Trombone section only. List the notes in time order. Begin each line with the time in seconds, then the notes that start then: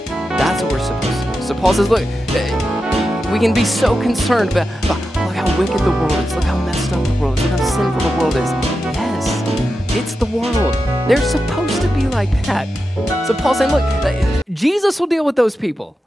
0.09 F#3 A3 C#4 E4
0.29 E3 A3 C#4 F#4
0.62 F#3 C#4 E4 A4
0.73 F#3 C#4 E4 G#4
1.05 E3 A3 C#4 F#4
1.25 E3 A3 C#4 F#4
1.36 F3 G#3 B3 C#4
2.50 F#3 B3 D#4 A4
2.61 E3 A3 C#4 G#4
2.82 E3 A3 C#4 F#4
3.24 E3 A3 C#4 F#4
3.43 F#3 A3 C#4 E4
3.55 E3 F#3 A3 C#4
3.76 E3 G3 A3 C4
5.16 F#3 A3 C#4 E4
5.35 D3 G3 B3 F#4
5.66 F#3 B3 D4 A4
5.79 D3 B3 F#4 G4
6.10 D3 G3 B3 F#4
6.31 D3 G3 B3 F#4
6.42 F3 A3 C4 D4
7.58 F3 B3 D4 A4
7.71 E3 B3 C4 G4
7.91 E3 B3 C4 F#4
8.33 E3 B3 C4 F#4
8.65 G3 B3 C4 E4
8.84 D3 G3 B3 F#4
8.96 F#3 A3 C#4 E4